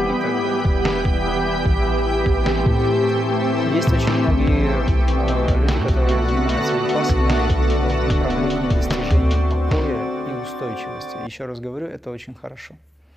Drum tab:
HH |--------|--------|--------|xxxxxxxx|
SD |----o---|----o---|----o---|----o---|
BD |---o-o--|o--o-o--|---o-oo-|o--o-o--|

HH |xxxxxxxx|xxxxxxxx|--------|
SD |----o---|----o---|o-------|
BD |---o-o--|o--o-o--|o-------|